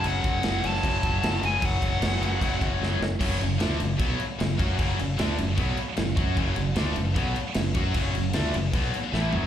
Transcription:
<<
  \new Staff \with { instrumentName = "Lead electric guitar" } { \time 4/4 \key fis \minor \tempo 4 = 152 fis''4. a''2 gis''8 | fis''2. r4 | r1 | r1 |
r1 | r1 | }
  \new Staff \with { instrumentName = "Distorted electric guitar" } { \clef bass \time 4/4 \key fis \minor <fis, cis fis>2 <fis, cis fis>8 <fis, cis fis>4 <fis, cis fis>8~ | <fis, cis fis>2 <fis, cis fis>8 <fis, cis fis>4 r8 | <fis, cis fis>8 <fis, cis>8 <d a d'>8 <fis, cis>8 <b, fis b>8 r8 <fis, cis>8 <fis cis' fis'>8 | <fis, cis fis>8 <fis, cis>8 <d a d'>8 <fis, cis>8 <b, fis b>8 r8 <fis, cis>8 <fis cis' fis'>8 |
<fis, cis fis>8 <fis, cis>8 <d a d'>8 <fis, cis>8 <b, fis b>8 r8 <fis, cis>8 <fis cis' fis'>8 | <fis, cis fis>8 <fis, cis>8 <d a d'>8 <fis, cis>8 <b, fis b>8 r8 <a, e a>8 <fis, cis fis>8 | }
  \new Staff \with { instrumentName = "Distorted electric guitar" } { \clef bass \time 4/4 \key fis \minor <fis, cis fis>2. <fis, cis fis>8 <fis, cis fis>8~ | <fis, cis fis>2. <fis, cis fis>8 r8 | <fis, cis fis>8 <fis, cis>8 <d a d'>8 <fis, cis>8 <b, fis b>8 r8 <fis, cis>8 <fis cis' fis'>8 | <fis, cis fis>8 <fis, cis>8 <d a d'>8 <fis, cis>8 <b, fis b>8 r8 <fis, cis>8 <fis cis' fis'>8 |
<fis, cis fis>8 <fis, cis>8 <d a d'>8 <fis, cis>8 <b, fis b>8 r8 <fis, cis>8 <fis cis' fis'>8 | <fis, cis fis>8 <fis, cis>8 <d a d'>8 <fis, cis>8 <b, fis b>8 r8 <a, e a>8 <fis, cis fis>8 | }
  \new Staff \with { instrumentName = "Distorted electric guitar" } { \clef bass \time 4/4 \key fis \minor <fis, cis fis>4. <fis, cis fis>2 <fis, cis fis>8~ | <fis, cis fis>4. <fis, cis fis>2 r8 | <fis, cis fis>8 <fis, cis>8 <d a d'>8 <fis, cis>8 <b, fis b>8 r8 <fis, cis>8 <fis cis' fis'>8 | <fis, cis fis>8 <fis, cis>8 <d a d'>8 <fis, cis>8 <b, fis b>8 r8 <fis, cis>8 <fis cis' fis'>8 |
<fis, cis fis>8 <fis, cis>8 <d a d'>8 <fis, cis>8 <b, fis b>8 r8 <fis, cis>8 <fis cis' fis'>8 | <fis, cis fis>8 <fis, cis>8 <d a d'>8 <fis, cis>8 <b, fis b>8 r8 <a, e a>8 <fis, cis fis>8 | }
  \new Staff \with { instrumentName = "Fingered electric bass" } { \clef bass \time 4/4 \key fis \minor fis,,8 fis,,8 fis,,8 fis,,8 fis,,8 fis,,8 fis,,8 fis,,8 | fis,,8 fis,,8 fis,,8 fis,,8 fis,,8 fis,,8 fis,,8 fis,,8 | fis,,8 fis,,8 d,8 fis,,8 b,,8 r8 fis,,8 fis,8 | fis,,8 fis,,8 d,8 fis,,8 b,,8 r8 fis,,8 fis,8 |
fis,,8 fis,,8 d,8 fis,,8 b,,8 r8 fis,,8 fis,8 | fis,,8 fis,,8 d,8 fis,,8 b,,8 r8 a,,8 fis,,8 | }
  \new DrumStaff \with { instrumentName = "Drums" } \drummode { \time 4/4 cymc8 <cymc bd>8 <cymc sn>8 cymc16 sn16 <cymc bd>8 <cymc bd>8 <cymc sn>8 cymc8 | <cymc bd>8 <cymc bd>8 <cymc sn>8 cymc8 <cymc bd>8 <cymc bd>8 sn8 sn8 | <cymc bd>8 cymc8 <cymc sn>8 cymc8 <cymc bd>8 cymc8 <cymc sn>8 <cymc bd>8 | <cymc bd>8 cymc8 <cymc sn>8 cymc8 <cymc bd>8 cymc8 <cymc sn>8 <cymc bd>8 |
<cymc bd>8 cymc8 <cymc sn>8 cymc8 <cymc bd>8 cymc8 <cymc sn>8 <cymc bd>8 | <cymc bd>8 cymc8 <cymc sn>8 cymc8 <cymc bd>8 cymc8 sn8 tomfh8 | }
>>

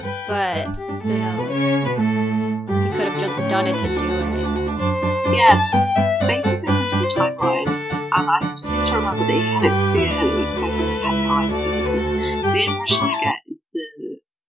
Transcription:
<<
  \new Staff \with { instrumentName = "Violin" } { \time 2/4 \key g \major \tempo 4 = 127 g''4 r4 | \key d \major a'8. b'16 cis''8. b'16 | a'4 r8 g'8 | fis''16 a''16 fis''16 a''16 g''16 a''16 g''16 a''16 |
fis''16 a''16 fis''16 a''16 fis''16 a''16 fis''16 a''16 | \key d \mixolydian a''8 a''8 a''8 a''8 | g''8 g''8 fis''8 fis''8 | g''8 g''8 g''8 g''8 |
fis''8 fis''8 fis''8 fis''8 | d''4 a''4 | g''8. e''16 d''4 | a'4 e''4 |
d''8. b'16 a'8 a''8 | \key g \lydian g''8 d'''8 cis'''8 a''8 | }
  \new Staff \with { instrumentName = "Violin" } { \time 2/4 \key g \major b'4 e''8 g'8 | \key d \major a'8. b'16 cis''8. b'16 | a'4 r8 g'8 | a'8. b'16 cis''8. b'16 |
a'4 r4 | \key d \mixolydian c''4. a''8 | g''8 e''8 d''8 a'8 | b'8. c''16 d''8 c''8 |
a'4 r4 | b'4 a'4 | b'4 b'4~ | b'2 |
a'2 | \key g \lydian g'4 e'4 | }
  \new Staff \with { instrumentName = "Viola" } { \time 2/4 \key g \major b'16 r16 g'16 r16 b'16 d'16 r16 d'16 | \key d \major a8. b16 cis'8. b16 | a4 r8 g8 | fis'16 d'16 fis'16 d'16 cis'16 e'16 cis'16 e'16 |
fis'16 d'16 fis'16 d'16 fis'16 d'16 fis'16 d'16 | \key d \mixolydian d'8 d'8 d'8 d'8 | b8 b8 c'8 c'8 | d'8 d'8 e'8 e'8 |
d'8 d'8 d'8 d'8 | d'4 a'4 | g'8. e'16 d'4 | fis'8 e'8 e'4 |
fis'4 fis'4 | \key g \lydian g'16 r16 d'16 r16 g'16 cis'16 r16 cis'16 | }
  \new Staff \with { instrumentName = "Cello" } { \clef bass \time 2/4 \key g \major g,16 r16 g,16 r16 g,16 g,16 r16 g,16 | \key d \major a,8. b,16 cis8. b,16 | a,4 r8 g,8 | d4 a,4 |
d,2 | \key d \mixolydian fis,8 fis,8 fis,8 fis,8 | g,8 g,8 g,8 g,8 | g,8 g,8 c8 c8 |
d8 d8 d8 d8 | d,4 a,4 | g,8. e,16 d,4 | d,4 cis,4 |
d,2 | \key g \lydian g,16 r16 g,16 r16 a,16 a,16 r16 a,16 | }
>>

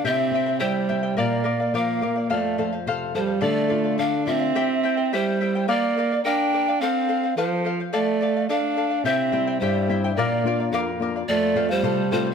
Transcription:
<<
  \new Staff \with { instrumentName = "Charango" } { \time 2/4 \key c \mixolydian \tempo 4 = 107 <e' g' c'' e'' g''>8 <e' c'' e'' g''>16 <e' c'' g''>16 <e' g' c'' e'' g''>8 <e' c'' e'' g''>16 <e' c'' g''>16 | <bes' d'' f''>8 <bes' d'' f''>16 <d'' f''>16 <bes' d'' f''>8 <bes' d'' f''>16 <d'' f''>16 | <a' c'' f''>8 <a' c'' f''>16 <c'' f''>16 <a' c'' f''>8 <a' c'' f''>16 <c'' f''>16 | <a' d'' f''>8 <a' d'' f''>16 <d'' f''>16 <a' d'' f''>8 <a' d'' f''>16 <d'' f''>16 |
<e' g' c'' e'' g''>8 <e' c'' e'' g''>16 <e' c'' g''>16 <e' g' c'' e'' g''>8 <e' c'' e'' g''>16 <e' c'' g''>16 | <bes' d'' f''>8 <bes' d'' f''>16 <d'' f''>16 <bes' d'' f''>8 <bes' d'' f''>16 <d'' f''>16 | <a' c'' f''>8 <a' c'' f''>16 <c'' f''>16 <a' c'' f''>8 <a' c'' f''>16 <c'' f''>16 | <a' d'' f''>8 <a' d'' f''>16 <d'' f''>16 <a' d'' f''>8 <a' d'' f''>16 <d'' f''>16 |
<e' g' c'' e'' g''>8 <e' c'' e'' g''>16 <e' c'' g''>16 <e' g' c'' e'' g''>8 <e' c'' e'' g''>16 <e' c'' g''>16 | <bes' d'' f''>8 <bes' d'' f''>16 <d'' f''>16 <bes' d'' f''>8 <bes' d'' f''>16 <d'' f''>16 | <a' c'' f''>8 <a' c'' f''>16 <c'' f''>16 <a' c'' f''>8 <a' c'' f''>16 <c'' f''>16 | }
  \new Staff \with { instrumentName = "Pan flute" } { \time 2/4 \key c \mixolydian e''4 c''4 | d''4 f''4 | d''8. r8. c''8 | d''4 f''8 e''8~ |
e''4 c''4 | d''4 g''4 | f''4 c''4 | d''4 f''4 |
e''4 c''4 | d''4 f''8 r8 | d''8. c''8. c''8 | }
  \new Staff \with { instrumentName = "Alto saxophone" } { \time 2/4 \key c \mixolydian c'4 g4 | bes4 bes4 | a8. r8. g8 | a4 d'8 c'8~ |
c'4 g4 | bes4 d'4 | c'4 f4 | a4 d'4 |
c'4 g4 | bes4 bes8 r8 | a8. g8. g8 | }
  \new Staff \with { instrumentName = "Nylon-string guitar" } { \time 2/4 \key c \mixolydian c8 c'8 g8 c'8 | bes,8 bes8 f8 bes8 | f,8 f8 c8 f8 | d8 f'8 a8 f'8 |
r2 | r2 | r2 | r2 |
c8 <g c' e'>8 g,8 <g c' e'>8 | bes,8 <bes d' f'>8 f,8 <bes d' f'>8 | f,8 <a c' f'>8 c8 <a c' f'>8 | }
>>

